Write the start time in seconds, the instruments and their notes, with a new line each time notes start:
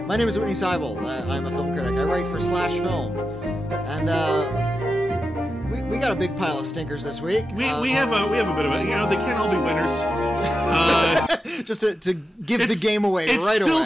Already playing: harp C3 G3 C4 D#4 G4 C5, cello section D4
0.14 double bass section D#2, harp D#3, cello section C4
0.32 harp G4
0.41 viola section G4, violin section C5 G5
0.51 harp C5
0.69 double bass section D#2, harp C4, cello section C4
0.87 harp C5
0.97 cello section D#4, viola section G4, violin section C5 G5
1.06 harp G4
1.25 double bass section F2, harp F3, cello section F4
1.43 harp G#4
1.52 viola section G#4, violin section C5 F5
1.61 harp C5
1.79 double bass section C2, harp C4, cello section G4
1.99 harp C5
2.07 viola section G#4, violin section C5 F5
2.17 harp G#4
2.34 double bass section G#1, harp G#2, cello section F4
2.54 harp F4
2.62 viola section G#4, violin section C5 F5
2.73 harp C5
2.89 double bass section G#1, cello section C4, harp C4
3.09 harp C5
3.17 viola section G#4, violin section C5 F5
3.27 harp F4
3.44 double bass section G#1, harp G#2, cello section D#4
3.64 harp F4
3.72 cello section F4, violin section C5 F5, viola section C5
3.81 harp C5
3.99 double bass section G#1, harp C4, cello section D#4
4.13 cello section F4
4.18 harp C5
4.25 cello section G4, violin section C5 F5, viola section C5
4.37 harp F4
4.41 cello section G#4
4.54 double bass section A#1, harp A#2, cello section F4
4.73 harp F4
4.81 cello section G4, viola section A#4, violin section D5 F5
4.91 harp A#4
5.09 double bass section F1, harp D4, cello section F4
5.22 cello section D#4
5.29 harp A#4
5.35 cello section D4, viola section A#4, violin section D5 F5
5.47 cello section A#3, harp F4
5.64 double bass section C2, harp C3, cello section C4
5.84 harp D#4
5.91 viola section G4, violin section C5 D#5
6.02 harp G4
6.19 double bass section G1, harp C4, cello section D4
6.39 harp G4
6.47 cello section D#4, viola section G4, violin section C5 D#5
6.58 harp D#4
6.76 double bass section A#1, harp A#2, cello section A#3
6.96 harp F4
7.04 viola section A#4, violin section D5 F5
7.15 harp A#4
7.33 double bass section F1, harp D4, violin section G5
7.54 harp A#4
7.62 french horn section C4, viola section A#4, violin section F5, xylophone C6
7.72 harp F4
7.89 cello section D#2, double bass section D#2, harp D#3, french horn section A#3, viola section D#4, violin section A#4 G5, oboe D#5, flute G5, xylophone A#5, triangle
8.11 harp A#3
8.18 violin section G4 D#5, viola section G4
8.29 french horn section D4, harp G4
8.33 xylophone D6
8.45 french horn section C4, viola section D#4, bassoon D#4, violin section A#4 G5, harp D#5, xylophone C6
8.66 harp G4
8.74 viola section G4, violin section G4 D#5
8.84 french horn section A#3, harp D#4
8.89 xylophone A#5
8.99 harp D#3, french horn section G#3, bassoon C4, viola section F4, violin section C5 D#5, oboe F5, flute G#5, xylophone G#5
9.21 harp D#4
9.29 viola section G#4, violin section D#5 F5
9.39 harp F4
9.55 french horn section C4, bassoon D#4, viola section F4, violin section C5 D#5, harp C5, xylophone C6
9.69 french horn section A#3, xylophone A#5
9.75 harp F4
9.83 french horn section C4, viola section G#4, violin section D#5 F5, xylophone C6
9.93 french horn section G#3, harp C4
9.99 xylophone G#5
10.08 cello section D2, double bass section D2, harp D3, french horn section A#3, viola section F4, bassoon F4, violin section A#4 D5, xylophone A#5
10.29 harp D4
10.38 viola section G#4, violin section D5 F5
10.47 french horn section D#4, harp F4
10.54 xylophone D#6
10.64 french horn section D4, viola section F4, harp G#4, violin section A#4 D5, xylophone D6
10.78 french horn section C4, xylophone C6
10.84 harp F4
10.92 french horn section A#3, viola section G#4, violin section D5 F5, xylophone A#5
11.02 harp G#3
11.07 french horn section C4, xylophone C6
11.19 double bass section D#2, cello section D#2, harp D#3, french horn section A#3, viola section D#4, bassoon D#4, violin section A#4 G5, oboe D#5, flute G5, xylophone A#5